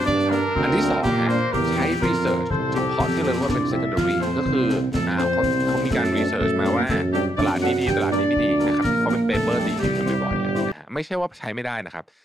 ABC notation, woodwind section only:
X:1
M:2/4
L:1/16
Q:1/4=123
K:F
V:1 name="Woodwind section"
D4 C4 | B,4 G4 | F4 c2 G2- | G4 [Fd]2 [Ae]2 |
f2 c6 | A2 c6 | A4 A3 B | A2 G2 d2 ^f2 |
g2 d6 | B2 B2 A4 | G8 |]